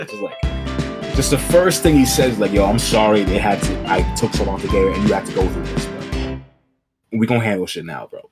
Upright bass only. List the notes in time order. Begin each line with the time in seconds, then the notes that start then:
0.43 C2
1.02 muted upright bass stroke
1.14 G1
1.72 muted upright bass stroke
1.85 C2
2.44 muted upright bass stroke
2.56 G1
3.15 muted upright bass stroke
3.28 G1
3.50 muted upright bass stroke
3.63 G1
3.99 A1
4.22 muted upright bass stroke
4.35 B1
4.70 C2
5.29 muted upright bass stroke
5.41 G1
6.00 muted upright bass stroke
6.13 C2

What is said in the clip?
It's just like, just the first thing he says, like, "Yo, I'm sorry it had to. I took so long to get here, and you had to go through this, but." We gonna handle shit now, bro.